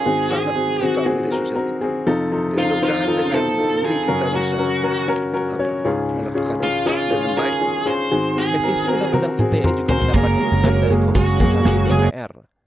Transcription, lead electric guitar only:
0.00 0.30 G#4 medium
0.31 0.83 G#4 medium
0.83 1.03 F#4 medium
2.58 2.83 F4 medium
2.84 3.30 F4 medium
3.34 3.81 A4 medium
3.85 4.31 G#4 medium
4.36 5.06 F#4 medium
6.63 6.86 F4 medium
6.88 7.34 F4 medium
7.37 7.89 G#4 medium
7.87 8.39 C5 medium
8.38 9.09 G#4 medium
9.89 10.12 C5 medium
10.15 10.86 A#4 medium
11.16 11.91 F#4 medium
11.91 12.11 G#4 medium

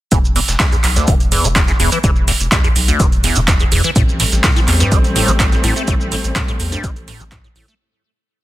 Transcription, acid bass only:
0.12 0.19 E2 medium
0.36 0.40 E2 medium
0.60 0.67 E2 medium
0.72 0.76 E2 medium
0.96 1.09 D2 medium
1.08 1.15 E3 medium
1.32 1.46 E2 medium
1.44 1.48 E3 loud
1.56 1.63 E2 medium
1.68 1.72 E2 medium
1.80 1.90 E2 loud
1.92 1.99 E3 medium
2.04 2.11 E2 loud
2.28 2.32 E2 medium
2.52 2.59 E2 medium
2.64 2.68 E2 medium
2.88 3.01 D2 medium
3.00 3.07 E3 medium
3.24 3.38 E2 medium
3.36 3.40 E3 loud
3.48 3.55 E2 medium
3.60 3.64 E2 medium
3.72 3.82 E2 loud
3.84 3.91 E3 medium
3.96 4.03 A2 loud
4.20 4.24 A2 medium
4.44 4.51 A2 medium
4.56 4.60 A2 medium
4.80 4.93 G2 medium
4.92 4.99 A3 medium
5.16 5.30 A2 medium
5.28 5.32 A3 loud
5.40 5.47 A2 medium
5.52 5.56 A2 medium
5.64 5.74 A2 loud
5.76 5.83 A3 medium
5.88 5.95 A2 loud
6.12 6.16 A2 medium
6.36 6.43 A2 medium
6.48 6.52 A2 medium
6.72 6.85 G2 medium
6.84 6.91 A3 medium
7.08 7.22 A2 medium
7.20 7.24 A3 loud
7.32 7.39 A2 medium
7.44 7.48 A2 medium
7.56 7.66 A2 loud
7.68 7.75 A3 medium

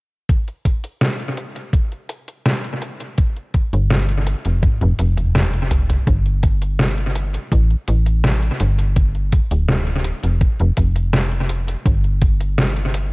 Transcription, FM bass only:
3.73 4.34 G1 loud
4.46 4.68 F1 medium
4.82 4.93 F1 loud
5.00 5.97 F1 medium
6.07 7.38 G1 medium
7.52 7.75 A1 loud
7.89 8.50 A1 medium
8.61 9.40 G1 loud
9.51 10.13 D1 loud
10.24 10.46 F1 medium
10.60 10.71 F1 loud
10.77 11.75 F1 medium
11.86 13.13 G1 medium

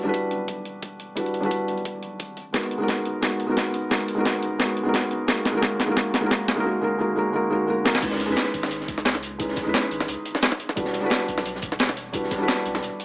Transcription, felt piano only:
0.00 0.03 G3 medium
0.00 1.14 G3 medium
0.00 0.05 D4 medium
0.00 0.06 E4 medium
0.00 0.07 F#4 medium
0.00 0.09 B4 medium
0.05 1.14 D4 medium
0.05 1.15 E4 medium
0.05 1.16 F#4 medium
0.09 1.16 B4 loud
1.15 1.39 G3 medium
1.15 1.40 D4 medium
1.15 1.41 E4 medium
1.15 1.41 F#4 medium
1.15 1.42 B4 medium
1.41 2.35 G3 medium
1.41 2.35 D4 medium
1.41 2.36 E4 medium
1.45 2.37 F#4 medium
1.45 2.37 B4 loud
2.53 2.76 G#3 medium
2.53 2.78 B3 medium
2.53 2.78 D#4 medium
2.53 2.78 F#4 medium
2.53 2.79 A#4 medium
2.78 3.20 G#3 medium
2.78 3.20 B3 medium
2.78 3.21 D#4 medium
2.82 3.22 F#4 medium
2.82 3.22 A#4 medium
3.21 3.45 G#3 medium
3.21 3.46 B3 medium
3.21 3.47 D#4 medium
3.21 3.47 F#4 medium
3.21 3.47 A#4 medium
3.46 3.88 G#3 medium
3.46 3.89 B3 medium
3.46 3.90 D#4 medium
3.50 3.90 F#4 medium
3.50 3.91 A#4 medium
3.90 4.13 G#3 medium
3.90 4.15 B3 medium
3.90 4.15 D#4 medium
3.90 4.16 F#4 medium
3.90 4.16 A#4 medium
4.15 4.57 G#3 medium
4.15 4.58 B3 medium
4.15 4.58 D#4 medium
4.19 4.59 F#4 medium
4.19 4.60 A#4 loud
4.58 4.82 G#3 medium
4.58 4.83 B3 medium
4.58 4.84 D#4 medium
4.58 4.84 F#4 medium
4.58 4.85 A#4 medium
4.83 5.25 G#3 medium
4.83 5.26 B3 medium
4.83 5.27 D#4 medium
4.87 5.28 F#4 medium
4.87 5.28 A#4 loud
5.27 5.50 G#3 medium
5.27 5.52 A#3 medium
5.27 5.52 D#4 medium
5.27 5.53 F#4 medium
5.27 5.53 A#4 medium
5.52 5.60 G#3 medium
5.52 5.60 A#3 medium
5.52 5.61 D#4 medium
5.56 5.62 F#4 medium
5.56 5.62 A#4 loud
5.61 5.85 G#3 medium
5.61 5.86 A#3 medium
5.61 5.87 D#4 medium
5.86 5.94 G#3 medium
5.86 5.95 A#3 medium
5.86 5.95 D#4 medium
5.90 5.96 F#4 medium
5.90 5.97 A#4 loud
5.95 6.19 G#3 medium
5.95 6.20 A#3 medium
5.95 6.21 D#4 medium
5.95 6.21 F#4 medium
6.20 6.28 G#3 medium
6.20 6.29 A#3 medium
6.20 6.30 D#4 medium
6.25 6.30 F#4 medium
6.25 6.31 A#4 loud
6.30 6.53 G#3 medium
6.30 6.54 A#3 medium
6.30 6.55 D#4 medium
6.30 6.56 F#4 medium
6.55 6.62 G#3 medium
6.55 6.63 A#3 medium
6.55 6.64 D#4 medium
6.59 6.65 F#4 medium
6.59 6.65 A#4 loud
6.64 6.80 G#3 medium
6.64 6.80 A#3 medium
6.64 6.81 D#4 medium
6.64 6.82 F#4 medium
6.64 6.82 A#4 medium
6.81 6.97 G#3 medium
6.81 6.98 A#3 medium
6.81 6.98 D#4 medium
6.81 6.99 F#4 medium
6.81 6.99 A#4 medium
6.99 7.14 G#3 medium
6.99 7.15 A#3 medium
6.99 7.16 D#4 medium
6.99 7.16 F#4 medium
6.99 7.16 A#4 medium
7.16 7.31 G#3 medium
7.16 7.32 A#3 medium
7.16 7.33 D#4 medium
7.16 7.33 F#4 medium
7.16 7.33 A#4 medium
7.33 7.48 G#3 medium
7.33 7.49 A#3 medium
7.33 7.50 D#4 medium
7.33 7.50 F#4 medium
7.33 7.51 A#4 medium
7.50 7.65 G#3 medium
7.50 7.66 A#3 medium
7.50 7.67 D#4 medium
7.50 7.67 F#4 medium
7.50 7.68 A#4 medium
7.67 7.83 G#3 medium
7.67 7.83 A#3 medium
7.67 7.84 D#4 medium
7.67 7.85 F#4 medium
7.67 7.85 A#4 medium
7.84 8.00 G#3 medium
7.84 8.01 A#3 medium
7.84 8.01 D#4 medium
7.84 8.02 F#4 medium
7.84 8.02 A#4 loud
8.01 8.25 G#3 medium
8.01 8.26 C#4 medium
8.01 8.27 D#4 medium
8.01 8.27 E4 medium
8.01 8.28 B4 medium
8.26 9.37 G#3 medium
8.26 9.37 C#4 medium
8.26 9.38 D#4 medium
8.30 9.39 E4 medium
8.30 9.39 B4 loud
9.38 9.62 G#3 medium
9.38 9.63 C#4 medium
9.38 9.64 D#4 medium
9.38 9.64 E4 medium
9.38 9.65 B4 medium
9.63 10.74 G#3 medium
9.63 10.74 C#4 medium
9.63 10.75 D#4 medium
9.67 10.75 E4 medium
9.67 10.76 B4 loud
10.76 10.99 G3 medium
10.76 11.00 D4 medium
10.76 11.01 E4 medium
10.76 11.01 F#4 medium
10.76 11.02 B4 medium
11.00 12.11 G3 loud
11.00 12.11 D4 medium
11.00 12.12 E4 medium
11.05 12.13 F#4 medium
11.05 12.13 B4 loud
12.13 12.36 G3 medium
12.13 12.37 D4 medium
12.13 12.38 E4 medium
12.13 12.38 F#4 medium
12.13 12.39 B4 medium
12.38 13.04 G3 loud
12.38 13.04 D4 medium
12.38 13.04 E4 medium
12.42 13.04 F#4 medium
12.42 13.04 B4 loud

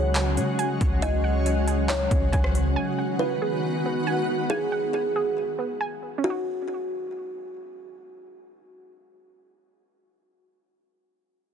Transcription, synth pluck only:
0.00 1.24 G#4 medium
0.00 0.81 F#5 medium
0.00 0.58 G#5 loud
0.37 1.68 C#4 medium
0.59 1.01 G#5 loud
1.03 2.31 G#5 loud
1.24 2.55 F#5 medium
1.67 2.76 G#4 medium
2.11 2.76 C#4 medium
2.32 2.75 G#5 medium
2.76 4.06 G#5 loud
2.99 4.29 F#5 medium
3.42 4.72 G#4 medium
3.86 5.16 B3 medium
4.07 4.49 G#5 medium
4.50 5.79 G#5 loud
4.72 6.03 F#5 medium
5.16 6.24 G#4 medium
5.58 6.24 B3 medium
5.81 6.24 G#5 medium
6.18 10.48 C#4 medium
6.24 10.54 D#4 medium
6.30 10.60 F#4 medium

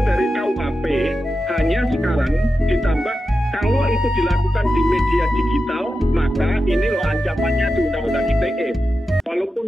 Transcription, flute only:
0.00 0.52 G#5 medium
0.90 1.21 C#5 medium
1.24 1.87 E5 medium
1.87 2.27 D5 medium
1.87 1.92 E5 medium
2.26 2.58 D#5 medium
2.59 2.91 E5 medium
2.94 3.30 F#5 medium
3.28 3.62 G#5 medium
3.63 4.61 A#5 loud
4.64 5.97 B5 loud
6.36 6.44 C#5 medium
6.70 7.33 D5 medium
7.38 8.02 E5 loud
8.07 8.71 E5 medium
9.08 9.20 D#5 loud

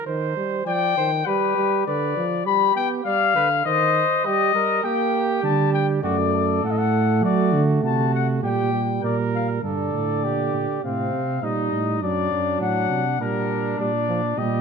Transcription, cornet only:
0.67 1.28 G5 loud
1.26 1.86 B4 medium
1.86 2.44 D5 medium
2.46 2.75 B5 medium
2.76 2.89 G5 medium
3.05 3.64 F5 medium
3.65 4.24 D#5 loud
4.25 4.83 D#5 medium
4.84 5.42 G5 medium
5.44 5.72 A5 medium
5.73 5.87 G5 medium
6.03 6.63 D5 medium
6.64 6.72 F#5 medium
6.71 6.79 D#5 medium
6.78 7.24 F#5 medium
7.25 7.62 D5 medium
7.85 8.12 A5 medium
8.15 8.28 F#5 medium
8.44 9.02 G5 medium
9.04 9.17 D5 medium
9.35 9.48 F5 medium
9.64 10.80 D5 medium
10.84 11.45 F5 medium
11.44 12.03 D#5 medium
12.03 12.60 D5 medium
12.61 13.19 F#5 medium
13.21 13.78 A#4 medium
13.79 14.39 D5 medium
14.38 14.60 D#5 medium

